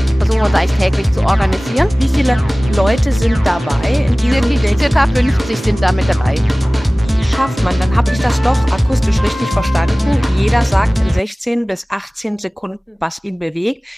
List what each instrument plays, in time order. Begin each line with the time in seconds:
Already playing: detuned saw bass C2, ambient pad A3 E4 G4 C5
0.07 acid bass A2, closed hi-hat, shaker
0.20 acid bass A2, kick, shaker
0.31 acid bass A3, closed hi-hat, shaker
0.45 acid bass G2, snare, shaker
0.56 acid bass A1, snare, closed hi-hat, shaker
0.69 acid bass B2, snare, shaker
0.80 acid bass A2, closed hi-hat, shaker
0.93 snare, shaker
1.04 detuned saw bass A1, acid bass A2, kick, closed hi-hat, shaker
1.17 acid bass A2, shaker
1.28 acid bass A3, kick, closed hi-hat, shaker
1.41 acid bass G2, kick, shaker
1.52 acid bass A1, snare, closed hi-hat, shaker
1.66 acid bass B2, snare, shaker
1.77 detuned saw bass A1, acid bass A2, closed hi-hat, shaker
1.90 detuned saw bass C2, shaker
2.01 acid bass A2, closed hi-hat, shaker
2.14 acid bass A2, snare, shaker
2.25 acid bass A3, closed hi-hat, shaker
2.38 acid bass G2, kick, shaker
2.49 acid bass A1, snare, closed hi-hat, shaker
2.63 acid bass B2, shaker
2.73 acid bass A2, snare, closed hi-hat, shaker
2.87 snare, shaker
2.98 detuned saw bass A1, acid bass A2, kick, closed hi-hat, shaker
3.11 acid bass A2, shaker
3.22 acid bass A3, kick, closed hi-hat, shaker
3.35 acid bass G2, kick, shaker
3.46 acid bass A1, snare, closed hi-hat, shaker
3.59 acid bass B2, shaker
3.70 detuned saw bass A1, acid bass A2, snare, closed hi-hat, shaker
3.83 detuned saw bass C2, snare, shaker
3.94 acid bass A2, closed hi-hat, shaker
4.08 acid bass A2, kick, shaker
4.18 acid bass A3, closed hi-hat, shaker
4.32 acid bass G2, snare, shaker
4.43 acid bass A1, snare, closed hi-hat, shaker
4.56 acid bass B2, snare, shaker
4.67 acid bass A2, closed hi-hat, shaker
4.80 snare, shaker
4.91 detuned saw bass A1, acid bass A2, kick, closed hi-hat, shaker
5.05 acid bass A2, shaker
5.15 acid bass A3, kick, closed hi-hat, shaker
5.29 acid bass G2, kick, shaker
5.40 acid bass A1, snare, closed hi-hat, shaker
5.53 acid bass B2, snare, shaker
5.64 detuned saw bass A1, acid bass A2, closed hi-hat, shaker
5.77 detuned saw bass C2, shaker
5.88 acid bass A2, closed hi-hat, shaker
6.01 acid bass A2, snare, shaker
6.12 acid bass G2, closed hi-hat, shaker
6.25 acid bass A2, kick, shaker
6.36 acid bass A2, closed hi-hat, shaker
6.50 acid bass G2, snare, shaker
6.61 acid bass A2, closed hi-hat, shaker
6.74 snare, shaker
6.85 detuned saw bass A1, acid bass A2, ambient pad C5, kick, closed hi-hat, shaker
6.98 acid bass A2, shaker
7.09 acid bass A3, kick, closed hi-hat, shaker
7.22 acid bass G2, kick, shaker
7.33 acid bass A1, flute E5, snare, clap, closed hi-hat, shaker
7.47 acid bass B2, shaker
7.57 detuned saw bass A1, acid bass A2, snare, closed hi-hat, shaker
7.71 detuned saw bass C2, snare, shaker
7.82 acid bass A2, closed hi-hat, shaker
7.95 acid bass A2, kick, shaker
8.06 acid bass A3, flute D5, closed hi-hat, shaker
8.19 acid bass G2, flute D5, snare, shaker
8.30 acid bass A1, flute A4, snare, clap, closed hi-hat, shaker
8.43 acid bass B2, snare, shaker
8.54 acid bass A2, closed hi-hat, shaker
8.67 snare, shaker
8.78 detuned saw bass A1, acid bass A2, kick, closed hi-hat, shaker
8.92 acid bass A2, shaker
9.02 acid bass A3, kick, closed hi-hat, shaker
9.16 acid bass G2, flute C5, kick, shaker
9.27 acid bass A1, snare, clap, closed hi-hat, shaker
9.40 acid bass B2, snare, shaker
9.51 detuned saw bass A1, acid bass A2, closed hi-hat, shaker
9.64 detuned saw bass C2, shaker
9.75 acid bass A2, closed hi-hat, shaker
9.88 acid bass A2, snare, shaker
9.99 acid bass A3, closed hi-hat, shaker
10.13 acid bass G2, kick, shaker
10.24 acid bass A1, snare, clap, closed hi-hat, shaker
10.37 acid bass B2, shaker
10.48 acid bass A2, snare, closed hi-hat, shaker
10.61 snare, shaker
10.72 detuned saw bass A1, acid bass A2, kick, closed hi-hat, shaker
10.85 acid bass A2, shaker
10.96 acid bass A3, kick, closed hi-hat, shaker
11.09 acid bass G2, kick, shaker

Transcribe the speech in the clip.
versuchen wir uns eigentlich täglich zu organisieren. Wie viele Leute sind dabei in diesem Circa, circa 50 sind da mit dabei. Aber wie schafft man, dann habe ich das doch akustisch richtig verstanden. Jeder sagt in 16 bis 18 Sekunden, was ihn bewegt.